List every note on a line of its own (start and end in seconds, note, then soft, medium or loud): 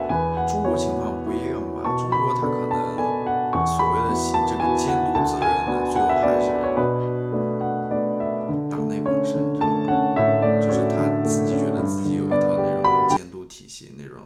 0.00 0.11 D2 medium
0.00 0.11 B3 soft
0.00 0.11 D4 soft
0.00 0.10 F#4 soft
0.00 0.11 F#5 medium
0.00 0.09 G#5 medium
0.00 0.10 A5 medium
0.00 0.10 B5 medium
0.09 1.82 E2 medium
0.09 0.93 B4 soft
0.09 0.36 G#5 medium
0.37 0.67 F#5 medium
0.65 1.13 B3 soft
0.65 1.14 E4 soft
0.65 1.14 F#4 soft
0.65 1.21 C#5 medium
1.26 1.73 B3 soft
1.26 1.74 E4 soft
1.26 1.74 F#4 soft
1.85 3.51 B2 soft
1.85 2.67 A5 soft
1.85 2.15 C#6 medium
2.12 2.72 B5 medium
2.42 2.88 B3 soft
2.42 2.88 D4 soft
2.42 2.88 A4 soft
2.71 3.00 A5 medium
2.98 3.43 B3 soft
2.98 3.43 D4 soft
2.98 3.43 A4 soft
2.98 3.27 G#5 medium
3.27 3.54 F#5 medium
3.53 5.12 E2 medium
3.53 4.32 F#5 medium
3.53 3.82 C#6 medium
3.79 4.36 B5 medium
4.08 4.52 B3 soft
4.08 4.52 E4 soft
4.08 4.52 F#4 soft
4.34 4.63 A5 medium
4.60 5.05 B3 soft
4.60 5.05 E4 soft
4.60 5.06 F#4 soft
4.60 4.86 G#5 medium
4.88 5.15 F#5 medium
5.15 6.73 D2 medium
5.15 5.92 F#5 medium
5.15 5.42 A5 medium
5.42 5.97 G#5 loud
5.67 6.11 B3 soft
5.67 6.11 D4 soft
5.67 6.11 F#4 soft
5.96 6.10 F#5 medium
6.09 6.24 E5 medium
6.23 6.67 B3 soft
6.23 6.67 D4 soft
6.23 6.67 F#4 medium
6.23 6.61 D5 medium
6.63 6.78 C#5 medium
6.77 8.44 B2 medium
6.77 7.32 D4 soft
6.77 7.86 B4 medium
7.32 7.78 A3 soft
7.32 7.78 B3 soft
7.32 7.79 D4 soft
7.61 7.88 F#5 soft
7.91 8.37 A3 soft
7.91 8.37 B3 soft
7.91 8.37 D4 soft
7.91 8.18 D5 soft
8.20 8.47 E5 soft
8.49 9.33 D3 medium
8.77 9.61 A3 soft
9.06 9.90 C#4 soft
9.06 9.64 C#5 medium
9.35 10.41 D3 soft
9.61 10.42 A3 soft
9.61 9.90 A5 medium
9.88 10.70 C#4 soft
9.88 10.17 F#5 medium
10.16 11.74 A2 medium
10.16 10.68 C#5 medium
10.16 10.45 E5 medium
10.42 11.23 A3 soft
10.42 10.68 D5 medium
10.70 11.50 C#4 soft
10.70 11.48 F#4 soft
10.70 11.47 C#5 medium
10.97 11.75 D3 medium
11.25 11.76 A3 medium
11.51 11.77 C#4 soft
11.77 13.17 G2 medium
12.05 13.09 D3 soft
12.30 13.17 B3 soft
12.30 12.86 D5 medium
12.58 13.17 G4 medium
12.84 13.17 F#4 medium
12.84 13.13 B5 loud
13.10 13.17 D3 soft
13.10 13.17 G5 medium